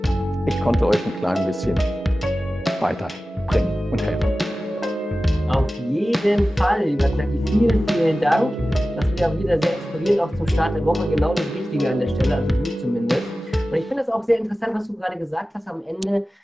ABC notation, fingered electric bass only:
X:1
M:4/4
L:1/16
Q:"Swing 16ths" 1/4=69
K:C#m
V:1 name="Fingered electric bass" clef=bass
F,,,4 z3 G,,, z2 F,,,2 z3 F,,, | G,,,4 z3 F,,, D,,2 z6 | C,,4 z3 B,,, z2 G,,,2 z3 F,,, | G,,,4 z3 ^E,,, =G,,,2 z6 |]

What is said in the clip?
ich konnte euch ein klein bisschen weiterbringen und helfen. Auf jeden Fall, lieber Knacki. Vielen, vielen Dank. Das war wieder sehr inspirierend, auch zum Start der Woche. Genau das Richtige an der Stelle, also für mich zumindest. Und ich finde es auch sehr interessant, was du gerade gesagt hast am Ende.